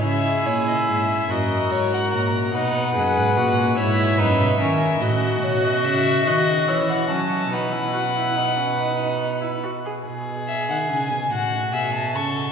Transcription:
<<
  \new Staff \with { instrumentName = "Violin" } { \time 6/8 \key cis \dorian \tempo 4. = 48 e''8 cis''16 dis''16 e''8 dis''8 cis''16 fis''16 ais''8 | fis''4. e''4. | \key b \mixolydian dis''8 cis''16 dis''16 e''8 dis''8 cis''16 fis''16 a''8 | fis''2~ fis''8 r8 |
r8 e''16 fis''16 gis''8 fis''8 e''16 a''16 cis'''8 | }
  \new Staff \with { instrumentName = "Violin" } { \time 6/8 \key cis \dorian gis'4. ais'4. | b'4. cis''8 b'8 ais'8 | \key b \mixolydian fis'2. | b'2~ b'8 r8 |
gis'4. fis'8 gis'8 a'8 | }
  \new Staff \with { instrumentName = "Viola" } { \time 6/8 \key cis \dorian e'4. fis'4. | dis'8 gis'8 fis'8 e'8 dis'8 cis'8 | \key b \mixolydian fis'4. fis'8 e'8 cis'8 | dis'16 e'16 fis'16 e'16 dis'16 cis'16 dis'8. e'16 fis'16 gis'16 |
r2. | }
  \new Staff \with { instrumentName = "Cello" } { \clef bass \time 6/8 \key cis \dorian cis8 ais,8 gis,8 fis,8 gis,8 ais,8 | b,8 fis,16 gis,16 ais,8 gis,8 fis,16 b,16 dis8 | \key b \mixolydian a,8 b,8 cis8 dis8 e8 fis8 | b,2~ b,8 r8 |
b,8. dis16 cis16 b,16 a,8 b,8 cis8 | }
>>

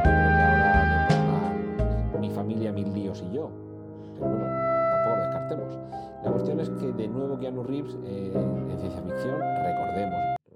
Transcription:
<<
  \new Staff \with { instrumentName = "Clarinet" } { \time 6/8 \key aes \major \tempo 4. = 58 g''2 r4 | r2. | e''2~ e''8 r8 | r2. |
r4 c''8 f''4 f''8 | }
  \new Staff \with { instrumentName = "Felt piano" } { \time 6/8 \key aes \major << { r2 g''8 ees''8 | r2. | r2 c''8 g''8 | r2. |
r2. | } \\ { <aes g' c'' ees''>4 r8 <aes g' c'' f''>4 r8 | <aes ees' bes' ees''>2. | <g e' c'' e''>2. | <g d' b' d''>2. |
<g ees' c'' ees''>2. | } >> }
  \new Staff \with { instrumentName = "Felt piano" } { \clef bass \time 6/8 \key aes \major <ees, ees>2. | <aes,, aes,>2. | <c, c>2. | <b,, b,>2. |
<c, c>2. | }
  \new Staff \with { instrumentName = "String section" } { \time 6/8 \key aes \major <ees aes c' g'>2. | r2. | r2. | r2. |
r2. | }
  \new Staff \with { instrumentName = "Fretless electric bass" } { \clef bass \time 6/8 \key aes \major ees,4 ees,8 ees8 r8 a,,8 | r2. | r2. | r2. |
r2. | }
  \new DrumStaff \with { instrumentName = "Drums" } \drummode { \time 6/8 <hh bd>8 hh8 <hh bd>8 <hh sn>8 hh8 hh8 | r4. r4. | r4. r4. | r4. r4. |
r4. r4. | }
>>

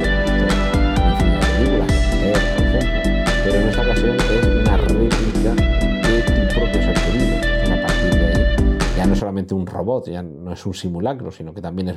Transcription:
<<
  \new Staff \with { instrumentName = "Lead electric guitar" } { \time 4/4 \key e \phrygian \tempo 4 = 130 d''4 e''8 f''8 g''8 e''8 d''8. r16 | e''4 d''4 e''4 d''4 | b'4 b'4. r4. | e''4 d''4 e''4 e''4 |
d''4 d''4. r4. | }
  \new Staff \with { instrumentName = "Analog synth pad" } { \time 4/4 \key e \phrygian <g d' b'>1 | r1 | r1 | r1 |
r1 | }
  \new Staff \with { instrumentName = "Synth pluck" } { \time 4/4 \key e \phrygian r8 <g b d' g'>8 r8 <g b d' g'>8 r8 <g b d' g'>8 r8 <g b d' g'>8 | r8 <g b d' e'>8 r8 <g b d' e'>8 r8 <g b d' e'>8 r8 <g b d' g'>8 | r8 <g b d' e'>8 r8 <g b d' e'>8 r8 <g b d' e'>8 r8 <g b d' e'>8 | r8 <g b d' e'>8 r8 <g b d' e'>8 r8 <g b d' e'>8 r8 <g b d' e'>8 |
r8 <g b d' e'>8 r8 <g b d' e'>8 r8 <g b d' g'>8 r8 <g b d' e'>8 | }
  \new Staff \with { instrumentName = "Analog synth bass" } { \clef bass \time 4/4 \key e \phrygian g,,8 g,,8 g,,8 g,,8 g,,8 g,,8 b,,8 f,,8 | e,,4 e,,8 e,,8 e,,8 g,,8 e,,8 e,,8 | e,,4 e,,8 e,,8 e,,8 g,,8 e,,8 e,,8 | e,,4 e,,8 e,,8 e,,8 g,,8 e,,8 e,,8 |
e,,4 e,,8 e,,8 e,,8 g,,8 e,,8 e,,8 | }
  \new DrumStaff \with { instrumentName = "Drums" } \drummode { \time 4/4 hh8 hh8 <hc hh sn>8 <hh bd>8 <hh bd>8 <hh bd>8 <hc hh sn>8 hh8 | <cymc hh bd>8 hh8 <hc hh sn>8 <hh bd>8 hh8 hh8 <hc hh sn>8 hho8 | hh8 hh8 <hc hh sn>8 <hh bd>8 <hh bd>8 hh8 <hc hh sn>8 hho8 | <hh bd>8 hh8 <hc hh sn>8 <hh bd>8 hh8 hh8 <hc hh sn>8 hho8 |
hh8 hh8 <hc hh sn>8 <hh bd>8 <hh bd>8 <hh bd>8 <hc hh sn>8 hh8 | }
>>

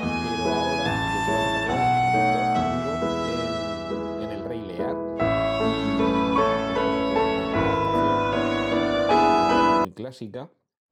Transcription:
<<
  \new Staff \with { instrumentName = "Violin" } { \time 3/4 \key e \major \tempo 4 = 75 gis''4 a''4 fis''4 | e''2 r4 | \key a \major cis''4 b'8 a'8 cis''4 | b'4 cis''8 d''8 e''4 | }
  \new Staff \with { instrumentName = "Grand piano" } { \time 3/4 \key e \major << { r2. | r2. | \key a \major <e' e''>4. <cis'' cis'''>8 <b' b''>8 <a' a''>8 | <e' e''>2 <gis' gis''>8 <b' b''>8 | } \\ { e,8 <gis e' b'>8 a,,8 <gis e' cis''>8 b,,8 <a dis' cis''>8 | e,8 <gis e' b'>4 <gis e' b'>4 <gis e' b'>8 | a,,8 <a cis' a'>8 <a cis' a'>8 <a cis' a'>8 <a cis' a'>8 <a cis'>8 | gis,,8 <b d' e'>8 <b d' e'>8 <b d' e'>8 <b d' e'>8 <b d' e'>8 | } >> }
>>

